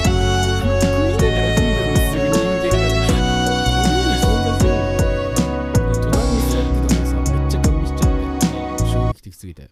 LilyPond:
<<
  \new Staff \with { instrumentName = "Ambient pad" } { \time 4/4 \key b \mixolydian \tempo 4 = 79 << { <fis'' cis'''>1~ | <fis'' cis'''>1 | <fis'' cis'''>1 | } \\ { <a' cis''>1 | <b' dis''>1 | <b' dis''>1 | } >> }
  \new Staff \with { instrumentName = "Violin" } { \time 4/4 \key b \mixolydian fis''8. cis''8. dis''4~ dis''16 cis''8. e''8 | fis''2 cis''4. r8 | r1 | }
  \new Staff \with { instrumentName = "Grand piano" } { \time 4/4 \key b \mixolydian fis8 fis'8 cis'8 fis'8 a'8 fis'8 a'8 fis'8 | b8 b'8 fis'8 b'8 fis'8 b'8 b8 b'8 | <dis b cis'>8 r2. r8 | }
  \new Staff \with { instrumentName = "Steel-string acoustic guitar" } { \time 4/4 \key b \mixolydian <fis, cis fis a cis' fis'>4 <fis a cis' fis'>8 <fis a cis' fis'>8 <fis, cis fis a cis' fis'>4 <fis a cis' fis'>4 | <b, fis cis' dis' fis'>4 <fis cis' dis' fis'>8 <cis' dis' fis'>8 <b, fis cis' dis' fis'>4 <fis cis' dis' fis'>4 | <b, fis cis' dis' fis'>8 <cis' dis' fis'>8 <fis cis' dis' fis'>8 <cis' dis' fis'>4 <cis' dis' fis'>8 <fis cis' dis' fis'>4 | }
  \new Staff \with { instrumentName = "Fingered electric bass" } { \clef bass \time 4/4 \key b \mixolydian fis,,8. fis,,8. a,,2 a,,8 | b,,8. b,,8. fis,,4. cis,8 a,,8 | b,,8. b,,8. cis,2 a,,8 | }
  \new DrumStaff \with { instrumentName = "Drums" } \drummode { \time 4/4 <hh bd>8 hh8 <hh sn>8 <hh bd>8 <hh bd>8 <hh bd>8 <hh sn>8 hh16 hh16 | <hh bd>8 hh16 hh16 <hh sn>8 <hh bd>8 <hh bd>8 <hh bd>8 <hh sn>8 <hh bd>16 hh16 | <cymc hh bd>8 hh8 <hh sn>8 hh8 <hh bd>8 <hh bd>8 <hh sn>8 hh8 | }
>>